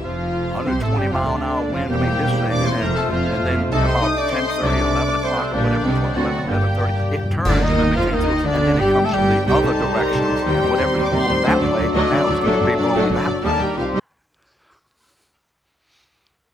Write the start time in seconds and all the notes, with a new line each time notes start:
0.03 F1 F2 F3 F4 F5
0.65 C2 C3 C4 C5 C6
0.80 A1 A2 A3 A4 A5
0.96 G1 G2 G3 G4 G5
1.11 F1 F2 F3 F4 F5
1.26 D2 D3 D4 D5
1.73 F1 F2 F3 F4 F5
1.88 E1 E2 G3 A#3 C4 G4 C5 G5 G6
2.04 A#3 E4
2.19 E1 E2 G3 C4
2.35 A#3 E4
2.50 E1 E2 G3 C4 D4 D5 D6
2.64 A#3 C4 E4 C5 C6
2.79 F1 F2 F3 A3 A#3 C4 A#4 C5 A#5 F6
2.95 A3 F4 A4 A5
3.09 F1 F2 F3 A3 C4 F4 C5 F5 F6
3.27 A3 F4
3.41 F1 F2 F3 C4
3.57 A3 F4
3.70 C2 C3 G3 A3 D#4 A4 D#5 A5 G6
3.86 C4 C5 C6
4.01 A3 D#4 D#5 D#6 G6
4.17 D4 D5 D6
4.31 A3 C4 C5 D#5 C6 G6
4.46 D#4 D#5 D#6
4.62 C2 C3 F#3 A3 D4 D5 D6 F#6
5.23 A3 C4 C5 D5 C6 F#6
5.38 C3 C4 C5
5.53 A#1 A#2 D3 G3 A#3 D4 D5 G6
5.84 C2 C3 G3 C4 D#5 G6
6.15 D2 D3 F#3 C4 F#4 D5 F#5 A6
6.47 G1 G2 D3 G3 A#3 G4 D5 G5 G6
6.71 G2
6.79 G2
6.86 G2
6.93 G2
7.01 G2
7.09 G2
7.16 G2
7.23 G2
7.30 G2
7.37 G2
7.45 D2 G2 D3 D4 D5, concert bass drum, crash
7.62 D#2 D#3 D#4 D#5
7.96 F1 F2 F3 F4 F5
8.12 D#2 D#3 D#4 D#5
8.45 D2 D3 D4 D5
8.79 G1 G2 G3 G4 G5
9.04 A2 A3 A4 A5
9.11 G1 G2 G3 G4 G5
9.44 C2 C3 G3 C4 D#4 G4 G5 C6
9.62 C2 C3 G3 A4 A5
9.80 C2 C3 D#3 G3
9.95 C2 C3 G3 A#4 A#5
10.12 C2 C3 G3 A4 A5
10.29 C2 C3 D#3 G3
10.44 D#2 D#3 G3 C4 G4 G5
10.62 D#2 D#3 G3
10.79 D#2 D#3 G3 C4 C5 C6
10.96 D#2 D#3 G3
11.04 D5 D6
11.11 D#2 D#3 G3 C4 C5 C6
11.28 D#2 D#3 G3
11.45 D2 D3 F#3 A3 C4 D4 A4 C5 D6
11.61 D2 D3 F#3 A3 D4 D5
11.79 D2 D3 F#3
11.93 D2 D3 F#3 A3 D#4 D#5
12.10 D2 D3 F#3 A3 D4 D5
12.28 D2 D3 F#3
12.43 F#1 F#2 F#3 A3 D4 A4
12.61 F#1 F#2 F#3 A3
12.77 F#1 F#2 F#3 D4 D5
12.94 F#1 F#2 F#3 A3
13.03 D#4 D#5
13.10 F#1 F#2 F#3 A3 D4 D5
13.25 F#1 F#2 F#3
13.42 D#2 G3 A#3 D#4 G4 A4 A#4 A5 D#6
13.60 D#2 G3 D4 G4 G5 D6
13.76 C2 D#3 G3 C4 F4 G4 C5 F5 C6
13.93 C2 G3 D#4 D#5